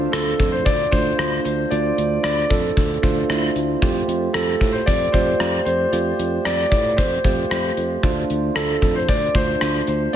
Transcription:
Already playing: synth keys A3 D4 F4 C5
0.12 fretless electric bass D2, grand piano A4, cross-stick, closed hi-hat
0.40 fretless electric bass F2, kick, closed hi-hat
0.52 grand piano C5
0.65 fretless electric bass D2, grand piano D5, kick, closed hi-hat
0.91 fretless electric bass D2, synth keys A3 D4 F4 C5, grand piano C5, kick, closed hi-hat
1.18 fretless electric bass D2, synth keys A3 D4 F4 C5, cross-stick, closed hi-hat
1.45 fretless electric bass D2, grand piano C5, closed hi-hat
1.70 fretless electric bass D2, synth keys A3 D4 F4 C5, grand piano D5, closed hi-hat
1.98 fretless electric bass D2, closed hi-hat
2.23 fretless electric bass D2, grand piano D5, cross-stick, closed hi-hat
2.49 fretless electric bass F2, grand piano A4, kick, closed hi-hat
2.77 fretless electric bass D2, kick, closed hi-hat
3.02 fretless electric bass D2, synth keys A3 D4 F4 C5, kick, closed hi-hat
3.29 fretless electric bass D2, synth keys A3 D4 E4 C5, cross-stick, closed hi-hat
3.36 synth keys F4
3.56 fretless electric bass D2, closed hi-hat
3.82 fretless electric bass F2, synth keys A3 F4 G4 C5, kick, closed hi-hat
4.08 fretless electric bass F2, closed hi-hat
4.33 fretless electric bass F2, grand piano A4, cross-stick, closed hi-hat
4.61 fretless electric bass A2, kick, closed hi-hat
4.72 grand piano C5
4.86 fretless electric bass F2, grand piano D5, kick, closed hi-hat
5.12 fretless electric bass F2, synth keys A3 F4 G4 D5, grand piano C5, kick, closed hi-hat
5.40 fretless electric bass F2, synth keys A3 F4 G4 C5, cross-stick, closed hi-hat
5.65 fretless electric bass F2, grand piano C5, closed hi-hat
5.92 fretless electric bass F2, synth keys A3 F4 G4 C5, closed hi-hat
6.19 fretless electric bass F2, closed hi-hat
6.45 fretless electric bass F2, grand piano D5, cross-stick, closed hi-hat
6.70 fretless electric bass A2, grand piano D5, kick, closed hi-hat
6.97 fretless electric bass F2, grand piano C5, kick, closed hi-hat
7.25 fretless electric bass F2, synth keys A3 F4 G4 C5, kick, closed hi-hat
7.50 fretless electric bass F2, synth keys A3 F4 G4 C5, grand piano C5, cross-stick, closed hi-hat
7.77 fretless electric bass F2, closed hi-hat
8.03 fretless electric bass D2, synth keys A3 D4 F4 C5, kick, closed hi-hat
8.30 fretless electric bass D2, closed hi-hat
8.55 fretless electric bass D2, grand piano A4, cross-stick, closed hi-hat
8.82 fretless electric bass F2, kick, closed hi-hat
8.95 grand piano C5
9.09 fretless electric bass D2, grand piano D5, kick, closed hi-hat
9.34 fretless electric bass D2, synth keys A3 D4 F4 C5, grand piano C5, kick, closed hi-hat
9.61 fretless electric bass D2, synth keys A3 D4 F4 C5, cross-stick, closed hi-hat
9.87 fretless electric bass D2, grand piano C5, closed hi-hat

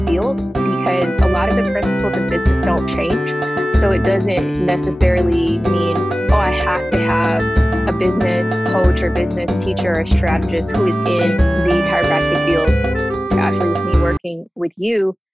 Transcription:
Already playing: nylon-string guitar B2 G3
0.07 nylon-string guitar G3 D4 E4, pandeiro, tamborim, shaker
0.22 pandeiro, shaker, surdo
0.38 pandeiro, shaker, surdo
0.55 nylon-string guitar C3 G3 B3 E4, clarinet G4, pandeiro, tamborim, shaker, surdo
0.72 pandeiro, shaker
0.86 pandeiro, tamborim, shaker
1.02 nylon-string guitar G3 B3 E4, clarinet B4, pandeiro, tamborim, shaker
1.18 nylon-string guitar G2 G3, clarinet D5, pandeiro, shaker, surdo
1.35 pandeiro, shaker
1.50 nylon-string guitar G3 B3 E4, pandeiro, tamborim, shaker, surdo
1.65 clarinet C5, pandeiro, shaker
1.82 nylon-string guitar C3 G3 A3 E4, clarinet B4, pandeiro, tamborim, shaker, surdo
1.99 pandeiro, shaker, surdo
2.13 nylon-string guitar G3 A3 E4, pandeiro, tamborim, shaker
2.28 clarinet A4, pandeiro, shaker, surdo
2.46 nylon-string guitar C3, pandeiro, shaker, surdo
2.62 nylon-string guitar G3 A3 E4, pandeiro, tamborim, shaker
2.77 clarinet G4, pandeiro, shaker, surdo
2.93 pandeiro, shaker, surdo
3.09 nylon-string guitar D3 A3 C4 F#4, clarinet A4, pandeiro, tamborim, shaker, surdo
3.27 pandeiro, shaker
3.42 pandeiro, tamborim
3.55 nylon-string guitar A3 C4 F#4, pandeiro, tamborim, shaker
3.73 nylon-string guitar A2, pandeiro, shaker, surdo
3.91 pandeiro, shaker
4.04 nylon-string guitar A3 C4 F#4, pandeiro, tamborim, surdo
4.20 pandeiro, shaker
4.36 nylon-string guitar D3, pandeiro, tamborim, shaker, surdo
4.54 pandeiro, shaker, surdo
4.68 nylon-string guitar A3 C4 F#4, pandeiro, tamborim
4.83 pandeiro, shaker, surdo
5.01 nylon-string guitar A2, pandeiro, shaker, surdo
5.17 nylon-string guitar A3 C4 F#4, pandeiro, tamborim, shaker
5.32 nylon-string guitar B2, pandeiro, surdo
5.47 nylon-string guitar A2, pandeiro, shaker, surdo
5.64 nylon-string guitar G2 G3 B3 D4 F#4, clarinet G4, pandeiro, tamborim, shaker, surdo
5.82 pandeiro, shaker
5.95 nylon-string guitar B3 D4 F#4, pandeiro, tamborim
6.11 clarinet B4, pandeiro, tamborim, shaker
6.29 nylon-string guitar D3, clarinet D5, pandeiro, shaker, surdo
6.45 nylon-string guitar B3 D4 F#4, pandeiro, shaker
6.60 pandeiro, tamborim, shaker, surdo
6.75 clarinet C5, pandeiro, shaker
6.91 nylon-string guitar A2 G3 C#4 E4, clarinet B4, pandeiro, tamborim, shaker, surdo
7.09 pandeiro, shaker, surdo
7.23 nylon-string guitar G3 C#4 E4, pandeiro, tamborim
7.39 clarinet A4, pandeiro, shaker, surdo
7.56 nylon-string guitar A2 E3, pandeiro, shaker, surdo
7.72 nylon-string guitar G3 C#4 E4, pandeiro, tamborim, shaker
7.87 clarinet G4, pandeiro, shaker
8.03 nylon-string guitar F#3 C4 D4, pandeiro, shaker, surdo
8.20 nylon-string guitar A2, clarinet A4, pandeiro, tamborim, shaker, surdo
8.37 pandeiro, shaker
8.51 pandeiro, tamborim, shaker
8.66 nylon-string guitar F#3 C4 D4, pandeiro, tamborim, shaker
8.84 nylon-string guitar A2, pandeiro, shaker, surdo
9.01 pandeiro, shaker
9.15 nylon-string guitar F#3 C4 D4, pandeiro, tamborim, surdo
9.31 pandeiro, shaker
9.48 nylon-string guitar G2 F#3 B3 D4, pandeiro, tamborim, shaker, surdo
9.64 pandeiro, shaker, surdo
9.79 nylon-string guitar F#3 B3 D4, pandeiro, tamborim, shaker
9.94 pandeiro, shaker, surdo
10.11 nylon-string guitar G2 D3, pandeiro, shaker, surdo
10.27 nylon-string guitar F#3 B3 D4, pandeiro, tamborim, shaker
10.42 pandeiro, shaker, surdo
10.57 pandeiro, shaker, surdo
10.68 clarinet A4
10.74 nylon-string guitar A2 G3 C#4 E4, clarinet G4, pandeiro, tamborim, shaker, surdo
10.92 pandeiro, shaker
11.06 pandeiro, tamborim, shaker
11.19 nylon-string guitar G3 C#4 E4, clarinet B4, pandeiro, tamborim, shaker
11.38 nylon-string guitar E3, clarinet C#5, pandeiro, shaker, surdo
11.56 pandeiro, shaker
11.68 nylon-string guitar G3 C#4 E4, clarinet D5, pandeiro, tamborim, shaker, surdo
11.86 pandeiro, shaker
12.03 nylon-string guitar D3 A3 C4 G4, pandeiro, tamborim, shaker, surdo
12.21 pandeiro, shaker, surdo
12.34 nylon-string guitar A3 C4 G4, pandeiro, tamborim, shaker
12.50 pandeiro, shaker, surdo
12.65 nylon-string guitar G#2, clarinet B4, pandeiro, shaker, surdo
12.84 nylon-string guitar C4 G4, pandeiro, tamborim, shaker
12.95 clarinet A4, pandeiro, shaker
13.10 clarinet G4, pandeiro, shaker, surdo
13.30 nylon-string guitar G2 G3 B3 D4 F#4, pandeiro, tamborim, shaker, surdo
13.47 pandeiro, shaker
13.61 pandeiro, tamborim
13.75 nylon-string guitar B3 D4, pandeiro, tamborim, shaker
13.93 nylon-string guitar D3, pandeiro, shaker, surdo
14.11 pandeiro, shaker

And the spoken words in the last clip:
field because a lot of the principles of business don't change. So it doesn't necessarily mean, oh, I have to have a business coach or business teacher or strategist who is in the chiropractic field Ashley, with me working with you,